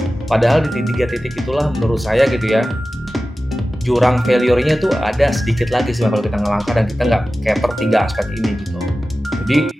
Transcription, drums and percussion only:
0.06 kick loud
0.21 kick medium
0.28 closed hi-hat loud
0.43 snare medium
0.43 closed hi-hat medium
0.50 kick loud
0.50 snare loud
0.65 closed hi-hat medium
0.72 closed hi-hat medium
0.87 closed hi-hat medium
0.94 kick loud
1.09 closed hi-hat soft
1.16 closed hi-hat loud
1.31 closed hi-hat medium
1.38 kick loud
1.38 snare loud
1.53 snare soft
1.60 closed hi-hat medium
1.75 closed hi-hat medium
1.82 kick loud
1.97 kick medium
2.04 closed hi-hat loud
2.19 closed hi-hat medium
2.26 kick loud
2.26 snare loud
2.41 closed hi-hat medium
2.49 closed hi-hat loud
2.63 closed hi-hat medium
2.71 kick loud
2.85 closed hi-hat soft
2.93 closed hi-hat loud
3.08 snare medium
3.08 closed hi-hat medium
3.15 kick loud
3.15 snare loud
3.37 closed hi-hat medium
3.52 closed hi-hat medium
3.59 kick loud
3.73 kick medium
3.81 closed hi-hat loud
3.96 snare medium
3.96 closed hi-hat medium
4.03 kick loud
4.03 snare loud
4.18 closed hi-hat soft
4.25 closed hi-hat medium
4.40 closed hi-hat medium
4.47 kick loud
4.62 closed hi-hat soft
4.69 closed hi-hat loud
4.84 closed hi-hat medium
4.91 kick loud
4.91 snare loud
5.06 snare soft
5.13 closed hi-hat medium
5.28 closed hi-hat medium
5.35 kick loud
5.50 kick medium
5.57 closed hi-hat loud
5.72 closed hi-hat medium
5.79 kick loud
5.79 snare loud
5.94 closed hi-hat soft
6.02 closed hi-hat medium
6.16 closed hi-hat medium
6.24 kick loud
6.38 closed hi-hat soft
6.45 closed hi-hat loud
6.60 snare medium
6.60 closed hi-hat medium
6.68 kick loud
6.68 snare loud
6.90 closed hi-hat medium
7.04 closed hi-hat medium
7.12 kick loud
7.26 kick medium
7.34 closed hi-hat loud
7.49 snare soft
7.49 closed hi-hat medium
7.56 kick loud
7.56 snare loud
7.71 closed hi-hat medium
7.78 closed hi-hat medium
7.93 closed hi-hat medium
8.00 kick loud
8.15 closed hi-hat soft
8.22 closed hi-hat loud
8.37 closed hi-hat medium
8.44 kick loud
8.44 snare loud
8.59 snare soft
8.66 closed hi-hat medium
8.81 closed hi-hat medium
8.88 kick loud
9.03 kick medium
9.10 closed hi-hat loud
9.25 closed hi-hat medium
9.32 kick loud
9.32 snare loud
9.47 closed hi-hat medium
9.54 closed hi-hat medium

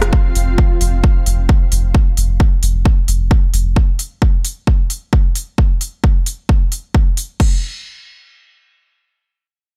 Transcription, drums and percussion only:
0.02 cross-stick medium
0.02 closed hi-hat soft
0.13 kick loud
0.35 open hi-hat medium
0.58 kick loud
0.81 open hi-hat loud
1.04 kick loud
1.26 open hi-hat loud
1.49 kick loud
1.72 open hi-hat loud
1.95 kick loud
2.17 open hi-hat loud
2.40 kick loud
2.63 open hi-hat loud
2.85 kick loud
3.08 open hi-hat loud
3.31 kick loud
3.54 open hi-hat medium
3.76 kick loud
3.99 open hi-hat loud
4.22 kick loud
4.45 open hi-hat loud
4.67 kick loud
4.90 open hi-hat medium
5.13 kick loud
5.35 open hi-hat loud
5.58 kick loud
5.81 open hi-hat medium
6.04 kick loud
6.26 open hi-hat loud
6.49 kick loud
6.72 open hi-hat medium
6.94 kick loud
7.17 open hi-hat loud
7.40 kick loud
7.40 crash medium

